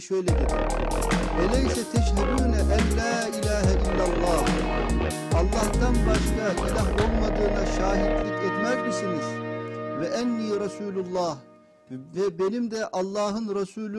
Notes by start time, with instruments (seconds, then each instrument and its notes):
0.28 wobble bass D#1, felt piano A#4, kick, closed hi-hat
0.39 felt piano D#4
0.49 felt piano D#4, brass ensemble D#4 A#4 D#5, closed hi-hat
0.60 felt piano D#4
0.70 felt piano C5, closed hi-hat
0.81 felt piano D#4
0.91 wobble bass F1, felt piano D#4, open hi-hat
1.02 felt piano A#4, shaker
1.12 wobble bass F1, felt piano D#4, snare, clap, closed hi-hat
1.23 felt piano D#4, snare, closed hi-hat
1.33 brass ensemble D#4 A#4 D#5, felt piano D#4
1.44 felt piano G#4
1.54 wobble bass A#1, felt piano D#4, closed hi-hat
1.65 wobble bass D#2, felt piano F#4
1.75 felt piano D#4, open hi-hat
1.86 felt piano D#4
1.96 felt piano F5, kick, closed hi-hat
2.07 felt piano G#4
2.17 wobble bass G#1, brass ensemble C#4 G#4 C#5, felt piano G#4, closed hi-hat
2.28 felt piano G#4
2.38 wobble bass C#2, felt piano F5, closed hi-hat
2.49 felt piano G#4
2.59 felt piano G#4, open hi-hat
2.70 felt piano F5
2.80 wobble bass C#2, felt piano G#4, snare, clap, closed hi-hat
2.91 felt piano G#4, closed hi-hat, shaker
3.01 brass ensemble C#4 G#4 C#5, felt piano G#4
3.12 felt piano D#5, snare
3.22 felt piano G#4, closed hi-hat
3.33 felt piano C#5, shaker
3.43 felt piano G#4, kick, open hi-hat
3.54 felt piano G#4
3.63 wobble bass D#1, string section D#3 A#3 F#4, felt piano A#4, kick, closed hi-hat
3.74 felt piano D#4
3.84 felt piano D#4, brass ensemble D#4 A#4 D#5, closed hi-hat
3.96 felt piano D#4
4.06 felt piano C5, closed hi-hat
4.16 felt piano D#4
4.26 wobble bass F1, felt piano D#4, open hi-hat
4.38 felt piano A#4, shaker
4.48 wobble bass F1, felt piano D#4, snare, clap, closed hi-hat
4.59 felt piano D#4, snare, closed hi-hat
4.69 felt piano D#4, brass ensemble D#4 A#4 D#5
4.80 felt piano G#4
4.89 wobble bass A#1, felt piano D#4, closed hi-hat
5.01 wobble bass D#2, felt piano F#4
5.10 felt piano D#4, open hi-hat
5.22 felt piano D#4
5.31 string section C3 G#3 D#4, felt piano G#4, kick, closed hi-hat
5.43 felt piano G#3
5.52 wobble bass D#1, brass ensemble G#3 D#4 G#4, felt piano G#3, closed hi-hat
5.63 felt piano G#3, shaker
5.73 wobble bass G#1, felt piano A#4, closed hi-hat
5.84 felt piano G#3
5.95 felt piano G#3, open hi-hat
6.06 felt piano F#4
6.15 wobble bass A#1, felt piano G#3, snare, clap, closed hi-hat
6.27 felt piano G#3, closed hi-hat, shaker
6.36 brass ensemble G#3 D#4 G#4, felt piano G#3
6.47 felt piano F4, snare
6.57 wobble bass G#1, felt piano G#3, closed hi-hat
6.68 felt piano D#4, shaker
6.78 felt piano G#3, kick, open hi-hat
6.90 felt piano G#3
6.99 wobble bass D#1, string section A#2 F#3 D#4, brass ensemble D#4 A#4 D#5, felt piano D#4, kick, clap, floor tom